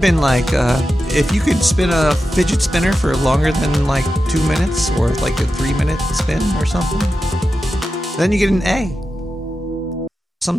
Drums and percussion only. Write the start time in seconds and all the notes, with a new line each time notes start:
0.08 kick, closed hi-hat, ride
0.18 closed hi-hat
0.28 open hi-hat, ride
0.38 closed hi-hat
0.48 kick, clap, closed hi-hat
0.59 closed hi-hat
0.69 open hi-hat, ride
0.79 closed hi-hat
0.89 kick, closed hi-hat, ride
0.99 closed hi-hat
1.10 open hi-hat, ride
1.20 closed hi-hat
1.30 kick, clap, closed hi-hat, ride
1.40 closed hi-hat
1.50 open hi-hat, ride
1.61 closed hi-hat
1.71 kick, closed hi-hat, ride
1.81 closed hi-hat
1.91 open hi-hat, ride
2.02 closed hi-hat
2.12 kick, clap, closed hi-hat
2.22 closed hi-hat
2.32 open hi-hat, ride
2.42 closed hi-hat
2.52 kick, closed hi-hat, ride
2.63 closed hi-hat
2.73 open hi-hat, ride
2.83 closed hi-hat
2.93 kick, clap, closed hi-hat
3.04 closed hi-hat
3.14 open hi-hat, ride
3.24 closed hi-hat
3.34 kick, closed hi-hat, ride
3.44 closed hi-hat
3.55 open hi-hat, ride
3.65 closed hi-hat
3.75 kick, clap, closed hi-hat
3.85 closed hi-hat
3.95 open hi-hat, ride
4.06 closed hi-hat
4.16 kick, closed hi-hat, ride
4.26 closed hi-hat
4.36 open hi-hat, ride
4.46 closed hi-hat
4.57 kick, clap, closed hi-hat
4.67 closed hi-hat
4.77 open hi-hat, ride
4.87 closed hi-hat
4.97 kick, closed hi-hat, ride
5.08 closed hi-hat
5.18 open hi-hat, ride
5.28 closed hi-hat
5.38 kick, clap, closed hi-hat
5.48 closed hi-hat
5.59 open hi-hat, ride
5.69 closed hi-hat
5.79 kick, closed hi-hat, ride
5.89 closed hi-hat
5.99 open hi-hat, ride
6.10 closed hi-hat
6.20 kick, clap, closed hi-hat
6.30 closed hi-hat
6.40 open hi-hat, ride
6.50 closed hi-hat
6.61 kick, closed hi-hat, ride
6.71 closed hi-hat
6.81 open hi-hat, ride
6.91 closed hi-hat
7.01 kick, clap, closed hi-hat, ride
7.12 closed hi-hat
7.22 open hi-hat, ride
7.32 closed hi-hat
7.42 kick, closed hi-hat, ride
7.53 closed hi-hat
7.63 open hi-hat, ride
7.73 closed hi-hat
7.83 clap, closed hi-hat, ride
7.93 closed hi-hat
8.04 open hi-hat, ride
8.14 closed hi-hat